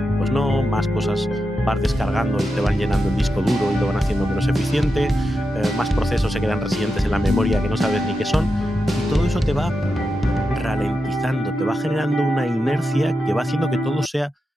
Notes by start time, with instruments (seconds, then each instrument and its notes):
Already playing: clean electric guitar G#3 F4 G#4
0.09 picked electric bass G#1
0.23 clean electric guitar F4
0.50 picked electric bass G#1, clean electric guitar C5
0.77 picked electric bass G#1, clean electric guitar F3
1.04 clean electric guitar G#4
1.31 clean electric guitar C5
1.58 picked electric bass B1, clean electric guitar G#4
1.85 picked electric bass C2, clean electric guitar C3, kick, closed hi-hat
2.12 clean electric guitar D4
2.39 clean electric guitar E4, snare, closed hi-hat
2.66 picked electric bass G1, clean electric guitar G4, kick
2.93 picked electric bass C2, clean electric guitar C4, kick, closed hi-hat
3.20 clean electric guitar D4, kick
3.47 clean electric guitar G4, snare, closed hi-hat
3.74 picked electric bass B1, clean electric guitar D4
4.01 picked electric bass C2, clean electric guitar C3, kick, closed hi-hat
4.28 clean electric guitar D4
4.42 picked electric bass C2
4.55 clean electric guitar E4, snare, closed hi-hat
4.83 picked electric bass C2, clean electric guitar G4, kick
5.10 picked electric bass C2, clean electric guitar C4, kick, closed hi-hat
5.37 clean electric guitar D4
5.63 clean electric guitar G4, snare, closed hi-hat
5.91 picked electric bass F1, clean electric guitar D4, kick
6.18 picked electric bass G1, clean electric guitar G2, kick, closed hi-hat
6.45 clean electric guitar D4
6.72 clean electric guitar F4, snare, closed hi-hat
6.99 picked electric bass D2, clean electric guitar G4, kick
7.26 picked electric bass G1, clean electric guitar B3, kick, closed hi-hat
7.53 clean electric guitar D4, kick
7.80 clean electric guitar G4, snare, closed hi-hat
8.07 picked electric bass F1, clean electric guitar D4
8.34 picked electric bass G#1, clean electric guitar G#3, kick, closed hi-hat
8.61 clean electric guitar G#4
8.74 picked electric bass G#1
8.88 clean electric guitar F4, snare, closed hi-hat
9.15 picked electric bass G#1, clean electric guitar C5, kick
9.42 picked electric bass G1, clean electric guitar G2, kick, high tom
9.56 high tom
9.69 clean electric guitar D4
9.83 mid tom
9.96 clean electric guitar G4, mid tom
10.23 picked electric bass B1, clean electric guitar D4, floor tom
10.37 floor tom
10.50 clean electric guitar C3 G4
10.77 clean electric guitar E4
11.04 clean electric guitar G4
11.31 clean electric guitar D4
11.58 clean electric guitar E4
11.85 clean electric guitar D4
12.12 clean electric guitar G4
12.39 clean electric guitar E4
12.66 clean electric guitar C3 G4
12.93 clean electric guitar E4
13.20 clean electric guitar G4
13.47 clean electric guitar D4
13.74 clean electric guitar E4
14.01 clean electric guitar D4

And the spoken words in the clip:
pues no, más cosas vas descargando y te van llenando el disco duro y lo van haciendo menos eficiente, eh, más procesos se quedan residentes en la memoria que no sabes ni qué son y todo eso te va ralentizando, te va generando una inercia que va haciendo que todo sea